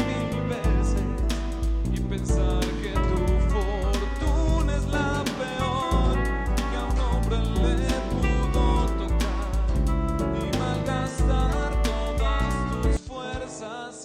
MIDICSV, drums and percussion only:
0, 0, Header, 1, 2, 480
1, 0, Start_track
1, 0, Tempo, 659341
1, 467, Time_signature, 4, 2, 24, 8
1, 9440, End_track
2, 0, Start_track
2, 0, Title_t, "Drums"
2, 146, Note_on_c, 9, 42, 49
2, 218, Note_off_c, 9, 42, 0
2, 232, Note_on_c, 9, 42, 67
2, 305, Note_off_c, 9, 42, 0
2, 382, Note_on_c, 9, 42, 57
2, 455, Note_off_c, 9, 42, 0
2, 466, Note_on_c, 9, 42, 81
2, 467, Note_on_c, 9, 36, 119
2, 539, Note_off_c, 9, 42, 0
2, 540, Note_off_c, 9, 36, 0
2, 625, Note_on_c, 9, 42, 46
2, 698, Note_off_c, 9, 42, 0
2, 709, Note_on_c, 9, 42, 72
2, 782, Note_off_c, 9, 42, 0
2, 860, Note_on_c, 9, 42, 46
2, 869, Note_on_c, 9, 36, 77
2, 933, Note_off_c, 9, 42, 0
2, 942, Note_off_c, 9, 36, 0
2, 943, Note_on_c, 9, 42, 88
2, 949, Note_on_c, 9, 38, 103
2, 1016, Note_off_c, 9, 42, 0
2, 1022, Note_off_c, 9, 38, 0
2, 1106, Note_on_c, 9, 42, 46
2, 1179, Note_off_c, 9, 42, 0
2, 1180, Note_on_c, 9, 36, 83
2, 1188, Note_on_c, 9, 42, 72
2, 1253, Note_off_c, 9, 36, 0
2, 1261, Note_off_c, 9, 42, 0
2, 1349, Note_on_c, 9, 42, 48
2, 1422, Note_off_c, 9, 42, 0
2, 1430, Note_on_c, 9, 42, 78
2, 1503, Note_off_c, 9, 42, 0
2, 1587, Note_on_c, 9, 42, 49
2, 1659, Note_off_c, 9, 42, 0
2, 1665, Note_on_c, 9, 42, 73
2, 1668, Note_on_c, 9, 36, 102
2, 1738, Note_off_c, 9, 42, 0
2, 1741, Note_off_c, 9, 36, 0
2, 1822, Note_on_c, 9, 42, 50
2, 1895, Note_off_c, 9, 42, 0
2, 1906, Note_on_c, 9, 42, 94
2, 1909, Note_on_c, 9, 38, 102
2, 1979, Note_off_c, 9, 42, 0
2, 1982, Note_off_c, 9, 38, 0
2, 2064, Note_on_c, 9, 42, 47
2, 2137, Note_off_c, 9, 42, 0
2, 2146, Note_on_c, 9, 36, 84
2, 2151, Note_on_c, 9, 42, 69
2, 2219, Note_off_c, 9, 36, 0
2, 2224, Note_off_c, 9, 42, 0
2, 2305, Note_on_c, 9, 42, 56
2, 2377, Note_off_c, 9, 42, 0
2, 2385, Note_on_c, 9, 42, 85
2, 2386, Note_on_c, 9, 36, 116
2, 2458, Note_off_c, 9, 42, 0
2, 2459, Note_off_c, 9, 36, 0
2, 2544, Note_on_c, 9, 42, 51
2, 2617, Note_off_c, 9, 42, 0
2, 2631, Note_on_c, 9, 42, 65
2, 2703, Note_off_c, 9, 42, 0
2, 2782, Note_on_c, 9, 42, 44
2, 2790, Note_on_c, 9, 36, 77
2, 2854, Note_off_c, 9, 42, 0
2, 2862, Note_off_c, 9, 36, 0
2, 2863, Note_on_c, 9, 42, 91
2, 2869, Note_on_c, 9, 38, 96
2, 2936, Note_off_c, 9, 42, 0
2, 2942, Note_off_c, 9, 38, 0
2, 3028, Note_on_c, 9, 42, 50
2, 3101, Note_off_c, 9, 42, 0
2, 3101, Note_on_c, 9, 36, 89
2, 3110, Note_on_c, 9, 42, 77
2, 3174, Note_off_c, 9, 36, 0
2, 3183, Note_off_c, 9, 42, 0
2, 3260, Note_on_c, 9, 36, 86
2, 3270, Note_on_c, 9, 42, 46
2, 3333, Note_off_c, 9, 36, 0
2, 3343, Note_off_c, 9, 42, 0
2, 3351, Note_on_c, 9, 42, 73
2, 3424, Note_off_c, 9, 42, 0
2, 3510, Note_on_c, 9, 42, 46
2, 3583, Note_off_c, 9, 42, 0
2, 3587, Note_on_c, 9, 42, 72
2, 3660, Note_off_c, 9, 42, 0
2, 3745, Note_on_c, 9, 42, 56
2, 3818, Note_off_c, 9, 42, 0
2, 3830, Note_on_c, 9, 42, 96
2, 3833, Note_on_c, 9, 38, 109
2, 3903, Note_off_c, 9, 42, 0
2, 3906, Note_off_c, 9, 38, 0
2, 3989, Note_on_c, 9, 42, 50
2, 4062, Note_off_c, 9, 42, 0
2, 4073, Note_on_c, 9, 42, 68
2, 4145, Note_off_c, 9, 42, 0
2, 4224, Note_on_c, 9, 42, 53
2, 4297, Note_off_c, 9, 42, 0
2, 4305, Note_on_c, 9, 42, 89
2, 4307, Note_on_c, 9, 36, 123
2, 4378, Note_off_c, 9, 42, 0
2, 4380, Note_off_c, 9, 36, 0
2, 4465, Note_on_c, 9, 42, 50
2, 4538, Note_off_c, 9, 42, 0
2, 4551, Note_on_c, 9, 42, 69
2, 4624, Note_off_c, 9, 42, 0
2, 4703, Note_on_c, 9, 42, 41
2, 4710, Note_on_c, 9, 36, 74
2, 4776, Note_off_c, 9, 42, 0
2, 4783, Note_off_c, 9, 36, 0
2, 4784, Note_on_c, 9, 42, 89
2, 4790, Note_on_c, 9, 38, 97
2, 4856, Note_off_c, 9, 42, 0
2, 4862, Note_off_c, 9, 38, 0
2, 4946, Note_on_c, 9, 42, 48
2, 5019, Note_off_c, 9, 42, 0
2, 5020, Note_on_c, 9, 36, 83
2, 5027, Note_on_c, 9, 42, 70
2, 5093, Note_off_c, 9, 36, 0
2, 5100, Note_off_c, 9, 42, 0
2, 5178, Note_on_c, 9, 36, 82
2, 5186, Note_on_c, 9, 42, 47
2, 5250, Note_off_c, 9, 36, 0
2, 5259, Note_off_c, 9, 42, 0
2, 5265, Note_on_c, 9, 42, 77
2, 5337, Note_off_c, 9, 42, 0
2, 5422, Note_on_c, 9, 42, 52
2, 5495, Note_off_c, 9, 42, 0
2, 5503, Note_on_c, 9, 42, 74
2, 5507, Note_on_c, 9, 36, 104
2, 5575, Note_off_c, 9, 42, 0
2, 5580, Note_off_c, 9, 36, 0
2, 5660, Note_on_c, 9, 42, 53
2, 5733, Note_off_c, 9, 42, 0
2, 5744, Note_on_c, 9, 42, 91
2, 5747, Note_on_c, 9, 38, 99
2, 5816, Note_off_c, 9, 42, 0
2, 5819, Note_off_c, 9, 38, 0
2, 5901, Note_on_c, 9, 42, 48
2, 5974, Note_off_c, 9, 42, 0
2, 5984, Note_on_c, 9, 36, 90
2, 5988, Note_on_c, 9, 42, 70
2, 6056, Note_off_c, 9, 36, 0
2, 6061, Note_off_c, 9, 42, 0
2, 6138, Note_on_c, 9, 42, 54
2, 6211, Note_off_c, 9, 42, 0
2, 6217, Note_on_c, 9, 42, 96
2, 6223, Note_on_c, 9, 36, 116
2, 6290, Note_off_c, 9, 42, 0
2, 6295, Note_off_c, 9, 36, 0
2, 6378, Note_on_c, 9, 42, 50
2, 6451, Note_off_c, 9, 42, 0
2, 6462, Note_on_c, 9, 42, 68
2, 6535, Note_off_c, 9, 42, 0
2, 6613, Note_on_c, 9, 42, 43
2, 6626, Note_on_c, 9, 36, 87
2, 6686, Note_off_c, 9, 42, 0
2, 6697, Note_on_c, 9, 42, 95
2, 6699, Note_off_c, 9, 36, 0
2, 6703, Note_on_c, 9, 38, 94
2, 6770, Note_off_c, 9, 42, 0
2, 6776, Note_off_c, 9, 38, 0
2, 6860, Note_on_c, 9, 42, 47
2, 6933, Note_off_c, 9, 42, 0
2, 6937, Note_on_c, 9, 36, 83
2, 6942, Note_on_c, 9, 42, 76
2, 7010, Note_off_c, 9, 36, 0
2, 7015, Note_off_c, 9, 42, 0
2, 7096, Note_on_c, 9, 36, 83
2, 7103, Note_on_c, 9, 42, 48
2, 7168, Note_off_c, 9, 36, 0
2, 7175, Note_off_c, 9, 42, 0
2, 7183, Note_on_c, 9, 42, 76
2, 7256, Note_off_c, 9, 42, 0
2, 7342, Note_on_c, 9, 42, 49
2, 7415, Note_off_c, 9, 42, 0
2, 7419, Note_on_c, 9, 42, 73
2, 7491, Note_off_c, 9, 42, 0
2, 7577, Note_on_c, 9, 42, 57
2, 7650, Note_off_c, 9, 42, 0
2, 7664, Note_on_c, 9, 42, 87
2, 7667, Note_on_c, 9, 38, 100
2, 7737, Note_off_c, 9, 42, 0
2, 7740, Note_off_c, 9, 38, 0
2, 7821, Note_on_c, 9, 42, 48
2, 7894, Note_off_c, 9, 42, 0
2, 7908, Note_on_c, 9, 42, 66
2, 7981, Note_off_c, 9, 42, 0
2, 8056, Note_on_c, 9, 42, 55
2, 8129, Note_off_c, 9, 42, 0
2, 8141, Note_on_c, 9, 42, 90
2, 8145, Note_on_c, 9, 36, 117
2, 8214, Note_off_c, 9, 42, 0
2, 8218, Note_off_c, 9, 36, 0
2, 8299, Note_on_c, 9, 42, 49
2, 8372, Note_off_c, 9, 42, 0
2, 8387, Note_on_c, 9, 42, 73
2, 8460, Note_off_c, 9, 42, 0
2, 8537, Note_on_c, 9, 42, 41
2, 8549, Note_on_c, 9, 36, 85
2, 8610, Note_off_c, 9, 42, 0
2, 8621, Note_off_c, 9, 36, 0
2, 8621, Note_on_c, 9, 42, 82
2, 8627, Note_on_c, 9, 38, 100
2, 8693, Note_off_c, 9, 42, 0
2, 8700, Note_off_c, 9, 38, 0
2, 8784, Note_on_c, 9, 42, 46
2, 8857, Note_off_c, 9, 42, 0
2, 8860, Note_on_c, 9, 36, 83
2, 8866, Note_on_c, 9, 42, 73
2, 8933, Note_off_c, 9, 36, 0
2, 8939, Note_off_c, 9, 42, 0
2, 9024, Note_on_c, 9, 42, 49
2, 9097, Note_off_c, 9, 42, 0
2, 9105, Note_on_c, 9, 42, 85
2, 9178, Note_off_c, 9, 42, 0
2, 9265, Note_on_c, 9, 42, 49
2, 9337, Note_off_c, 9, 42, 0
2, 9342, Note_on_c, 9, 42, 80
2, 9349, Note_on_c, 9, 36, 105
2, 9415, Note_off_c, 9, 42, 0
2, 9422, Note_off_c, 9, 36, 0
2, 9440, End_track
0, 0, End_of_file